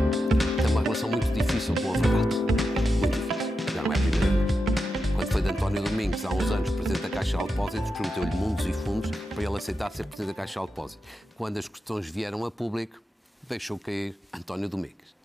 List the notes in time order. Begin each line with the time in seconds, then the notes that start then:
Already playing: A3 C4 D4 G4 C5
0.13 muted clean electric guitar stroke, closed hi-hat, tambourine
0.31 C2 A3, kick, closed hi-hat
0.40 D2, snare, clap, closed hi-hat, tambourine, cowbell
0.58 D2 C4, snare
0.67 muted clean electric guitar stroke, closed hi-hat, tambourine
0.86 D4, closed hi-hat
0.95 closed hi-hat, tambourine, cowbell
1.13 E4
1.22 muted clean electric guitar stroke, kick, closed hi-hat
1.40 D4, kick, closed hi-hat
1.49 E2, muted clean electric guitar stroke, snare, clap, closed hi-hat, tambourine, cowbell
1.68 E2
1.76 C4, open hi-hat, tambourine
1.94 A#1 C4, closed hi-hat
2.03 A1 A3 C4 E4 G4 B4, kick, closed hi-hat, tambourine, cowbell
2.31 muted clean electric guitar stroke, closed hi-hat, tambourine
2.49 G1 A3, kick, closed hi-hat
2.58 A1, snare, clap, closed hi-hat, tambourine, cowbell
2.76 A1 C4, snare
2.86 muted clean electric guitar stroke, open hi-hat, tambourine
3.04 D4, kick, closed hi-hat
3.13 muted clean electric guitar stroke, snare, closed hi-hat, cowbell
3.30 E4, snare
3.40 C4, closed hi-hat
3.59 snare, closed hi-hat
3.67 muted clean electric guitar stroke, snare, closed hi-hat, cowbell
3.85 A3
3.95 C2 G3, snare, open hi-hat
4.13 G#1, snare, closed hi-hat
4.21 G1 G3 D4 F4 C5, kick, closed hi-hat, tambourine, cowbell
4.49 muted clean electric guitar stroke, kick, closed hi-hat, tambourine
4.67 A1 A3, closed hi-hat
4.77 snare, clap, closed hi-hat, tambourine, cowbell
4.95 G1 C4, snare
5.04 G1, muted clean electric guitar stroke, closed hi-hat, tambourine
5.22 D4, closed hi-hat
5.31 G1, kick, closed hi-hat, tambourine, cowbell
5.49 E4
5.58 G2, muted clean electric guitar stroke, kick, closed hi-hat
5.76 D4, closed hi-hat
5.86 G1, muted clean electric guitar stroke, snare, clap, closed hi-hat, tambourine, cowbell
6.04 G1
6.13 C4, open hi-hat, tambourine
6.31 A#1 C4, closed hi-hat
6.40 A1 A3 B3 G4 B4, closed hi-hat, tambourine, cowbell
6.47 C4
6.67 muted clean electric guitar stroke, kick, closed hi-hat, tambourine
6.86 C2 A3, closed hi-hat
6.94 snare, clap, closed hi-hat, tambourine, cowbell
7.13 A1 C4, snare
7.22 A1, muted clean electric guitar stroke, kick, closed hi-hat, tambourine
7.40 D4, closed hi-hat
7.49 A1, muted clean electric guitar stroke, kick, closed hi-hat, tambourine, cowbell
7.68 E4
7.76 A2 C4 A5, kick, closed hi-hat
7.95 G5, closed hi-hat
8.04 E5, muted clean electric guitar stroke, snare, clap, closed hi-hat, tambourine, cowbell
8.22 A1 A3 F5
8.31 E2 G3, kick, open hi-hat, tambourine
8.49 D#2, closed hi-hat
8.58 D2 A3 D4 G4 C5, kick, closed hi-hat, cowbell
8.85 muted clean electric guitar stroke, kick, closed hi-hat
9.04 E2 A3, closed hi-hat
9.13 snare, clap, closed hi-hat, cowbell
9.31 D2 C4, snare
9.40 D2, muted clean electric guitar stroke, closed hi-hat
9.58 D4, closed hi-hat
9.68 D2, kick, closed hi-hat, cowbell
9.86 E4
9.95 D3, muted clean electric guitar stroke, kick, closed hi-hat
10.13 D4, closed hi-hat
10.22 A2 C5 A5, muted clean electric guitar stroke, snare, clap, closed hi-hat, cowbell
10.40 A2 B4 G5
10.49 C4 A4 F5, open hi-hat
10.67 A#1 C4 F4 D5, closed hi-hat
10.76 A1 A3 C4 G4 B4, closed hi-hat, cowbell
11.04 muted clean electric guitar stroke, kick, closed hi-hat
11.22 C2 A3, closed hi-hat
11.31 snare, clap, closed hi-hat, cowbell
11.49 A1 C4
11.58 A1, muted clean electric guitar stroke, kick, closed hi-hat
11.76 C4, closed hi-hat
11.86 A1, muted clean electric guitar stroke, kick, closed hi-hat, cowbell
12.04 A3
12.12 A2 A3 C4 G4 A4, kick, closed hi-hat
12.20 B4
12.31 closed hi-hat
12.40 muted clean electric guitar stroke, snare, clap, closed hi-hat, cowbell
12.58 A1 G3
12.67 B1 A3, kick, open hi-hat
12.86 A#1, closed hi-hat